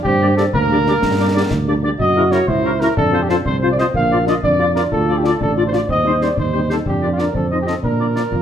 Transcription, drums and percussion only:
0.05 concert bass drum
0.38 snare
0.54 concert bass drum
0.86 snare
1.02 concert bass drum, snare
1.51 concert bass drum, snare
2.00 concert bass drum
2.32 snare
2.48 concert bass drum
2.81 snare
2.97 concert bass drum
3.29 snare
3.46 concert bass drum
3.78 snare
3.94 concert bass drum
4.27 snare
4.43 concert bass drum
4.76 snare
4.92 concert bass drum
5.25 snare
5.41 concert bass drum
5.73 snare
5.89 concert bass drum
6.22 snare
6.37 concert bass drum
6.70 snare
6.86 concert bass drum
7.19 snare
7.35 concert bass drum
7.67 snare
7.84 concert bass drum
8.16 snare
8.32 concert bass drum

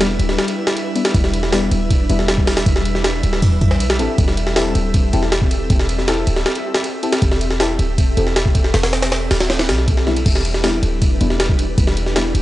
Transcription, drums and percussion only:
0.01 snare, ride
0.19 ride
0.29 snare
0.39 snare
0.48 ride
0.67 snare
0.77 ride
0.96 ride
1.05 snare, ride
1.14 kick, ride
1.24 snare
1.34 ride
1.43 snare
1.53 snare, open hi-hat
1.71 ride
1.90 kick, ride
2.10 ride
2.19 snare
2.28 snare, ride
2.38 kick
2.47 snare, open hi-hat
2.57 snare, open hi-hat
2.66 kick, ride
2.76 snare
2.85 ride
2.95 snare
3.04 snare, ride
3.23 ride
3.33 snare
3.42 kick, ride
3.61 kick, ride
3.71 snare
3.80 ride
3.90 snare
3.99 ride
4.18 kick, ride
4.28 snare
4.37 ride
4.47 snare
4.56 snare, open hi-hat
4.75 ride
4.94 kick, ride
5.13 ride
5.23 snare
5.32 snare, ride
5.42 kick
5.51 ride
5.70 kick, ride
5.79 snare
5.89 ride
5.99 snare
6.08 snare, ride
6.27 ride
6.36 snare
6.46 snare
6.55 ride
6.75 snare
6.84 ride
7.03 ride
7.13 snare, ride
7.22 kick, ride
7.32 snare
7.41 ride
7.51 snare
7.60 snare, open hi-hat
7.79 ride
7.98 kick, ride
8.17 ride
8.27 snare
8.36 snare, ride
8.46 kick
8.55 kick, ride
8.64 snare
8.74 snare, open hi-hat
8.83 snare, open hi-hat
8.93 snare, open hi-hat
9.02 snare, open hi-hat
9.12 snare, ride
9.31 snare, open hi-hat
9.40 snare, open hi-hat
9.50 snare, open hi-hat
9.59 snare, open hi-hat
9.69 snare, open hi-hat
9.78 snare
9.88 kick, ride
9.97 snare
10.07 snare
10.16 ride
10.26 kick, crash, ride
10.35 snare
10.45 ride
10.54 snare
10.64 snare, open hi-hat
10.83 ride
11.02 kick, ride
11.21 ride
11.30 snare
11.40 snare, ride
11.49 kick
11.59 ride
11.78 kick, ride
11.87 snare
11.97 ride
12.06 snare
12.16 snare, ride
12.35 ride

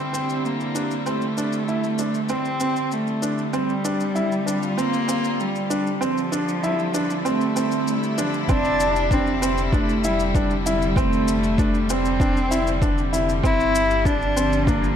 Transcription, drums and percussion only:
0.14 shaker
0.30 shaker
0.45 shaker
0.60 shaker
0.75 shaker
0.91 shaker
1.06 shaker
1.22 shaker
1.38 shaker
1.53 shaker
1.68 shaker
1.84 shaker
1.98 shaker
2.14 shaker
2.29 shaker
2.45 shaker
2.60 shaker
2.76 shaker
2.92 shaker
3.07 shaker
3.23 shaker
3.38 shaker
3.53 shaker
3.69 shaker
3.85 shaker
4.00 shaker
4.16 shaker
4.32 shaker
4.48 shaker
4.63 shaker
4.78 shaker
4.94 shaker
5.09 shaker
5.24 shaker
5.40 shaker
5.55 shaker
5.71 shaker
5.87 shaker
6.02 shaker
6.18 shaker
6.33 shaker
6.48 shaker
6.64 shaker
6.79 shaker
6.94 shaker
7.10 shaker
7.26 shaker
7.41 shaker
7.56 shaker
7.72 shaker
7.88 shaker
8.03 shaker
8.18 shaker
8.34 shaker
8.49 kick, shaker
8.65 shaker
8.80 shaker
8.96 shaker
9.11 kick, shaker
9.27 shaker
9.43 shaker
9.58 shaker
9.73 kick, shaker
9.89 shaker
10.04 shaker
10.20 shaker
10.35 kick, shaker
10.51 shaker
10.66 shaker
10.82 shaker
10.96 kick, shaker
11.13 shaker
11.28 shaker
11.44 shaker
11.58 kick, shaker
11.74 shaker
11.90 shaker
12.05 shaker
12.20 kick, shaker
12.37 shaker
12.52 shaker
12.67 shaker
12.82 kick, shaker
12.98 shaker
13.14 shaker
13.29 shaker
13.44 kick, shaker
13.60 shaker
13.75 shaker
13.91 shaker
14.05 kick, shaker
14.22 shaker
14.37 shaker
14.53 shaker
14.67 kick, shaker
14.84 shaker

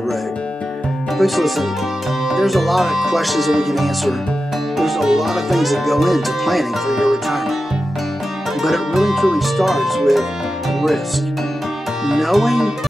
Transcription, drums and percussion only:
0.84 darbuka dum
0.97 darbuka tek
1.08 darbuka tek
1.34 darbuka tek
1.46 darbuka tek
1.57 darbuka tek
2.06 darbuka tek, darbuka dum
2.19 darbuka tek
2.30 darbuka tek
2.55 darbuka dum
2.68 darbuka tek
2.79 darbuka tek
3.04 darbuka tek
3.16 darbuka tek
3.29 darbuka tek
3.54 darbuka tek
3.78 darbuka tek, darbuka dum
3.91 darbuka tek
4.02 darbuka tek
4.28 darbuka dum
4.40 darbuka tek
4.52 darbuka tek
4.77 darbuka tek
4.88 darbuka tek
5.01 darbuka tek
5.25 darbuka tek
5.50 darbuka tek, darbuka dum
5.74 darbuka tek
5.98 darbuka dum
6.12 darbuka tek
6.23 darbuka tek
6.47 darbuka tek
6.61 darbuka tek
6.73 darbuka tek
6.86 darbuka tek
6.98 darbuka tek
7.22 darbuka tek
7.34 darbuka tek
7.46 darbuka tek
7.71 darbuka dum
7.83 darbuka tek
7.96 darbuka tek
8.20 darbuka tek
8.34 darbuka tek
8.46 darbuka tek
8.69 darbuka tek
8.94 darbuka tek, darbuka dum
9.17 darbuka tek
9.41 darbuka dum
9.55 darbuka tek
9.67 darbuka tek
9.90 darbuka tek
10.02 darbuka tek
10.16 darbuka tek
10.40 darbuka tek
10.65 darbuka tek, darbuka dum
10.77 darbuka tek
10.89 darbuka tek
11.13 darbuka dum
11.38 darbuka tek
11.62 darbuka tek
11.75 darbuka tek
11.87 darbuka tek
12.11 darbuka tek
12.36 darbuka tek, darbuka dum
12.48 darbuka tek
12.60 darbuka tek

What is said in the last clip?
road. Folks, listen, there's a lot of questions that we can answer there's a lot of things that go into planning for your retirement. But it really and truly starts with risk. Knowing